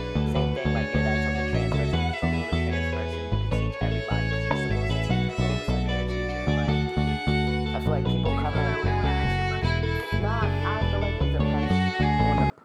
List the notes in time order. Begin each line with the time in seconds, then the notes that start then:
Already playing: B1 D4 G#4 B4
0.15 D2 F#4 A4
0.35 D2 F#4 B4
0.56 C#5
0.65 D2 F#4 A4
0.76 D4 G#4
0.94 D2 F#4 A4
1.15 D4 F#4
1.35 D4 F#4
1.53 A1 E5
1.73 C#2 F#4 A4
1.93 E2 G#4 B4 F#5
2.13 E5
2.23 E2 D4 F#4
2.32 E4 G#4
2.52 E2 F#4 A4
2.72 G#4 B4 C#5
2.92 E4 G#4 B4
3.13 E4 G#4
3.32 G#1 G#4 B4
3.51 A1 A4 B4 C#5
3.71 C#5
3.81 A1 E4 G#4
3.91 E4 A4
4.11 A1 G#4 B4
4.31 A4 C#5
4.50 C#2 F#4 A4
4.70 G#1 E5
4.89 A1 G#4 B4
5.09 B1 F#4 B4 F#5
5.29 E5
5.38 B1 D4 F#4
5.50 D4 G#4
5.68 B1 F#4 A4
5.88 F#4 B4 D5
6.09 D4 F#4 D5
6.29 D4 F#4
6.47 D2 D4 G#4
6.68 D2 F#4 A4 F#5
6.88 F#5
6.97 D2 D4 F#4
7.07 D4 G#4
7.27 D2 F#4 A4
7.47 F#4 B4
7.66 F#4 A4
7.86 A1
8.06 B1 G#4 B4
8.25 F#1 C#4 A4 C#5
8.47 E4
8.55 A1 F#4 A4
8.84 F#1 D4 F#4 G#4
9.03 C#2 F#4 A4
9.23 F#1
9.63 E1 E4 G#4
9.83 E4 A4
10.03 E4 G#4 B4
10.12 F#1
10.21 G#1 E4
10.41 F#1 D4 E4 G#4
10.61 E4 A4
10.81 E1 G#4 B4
11.02 E4 A4
11.20 C#2 G#4 B4
11.39 D2 D4 A4 C#5
11.63 F#4
11.70 F#2 F#4 A4
12.00 D2 D4 F#4 G#4
12.19 A1 A3 F#4
12.39 C#2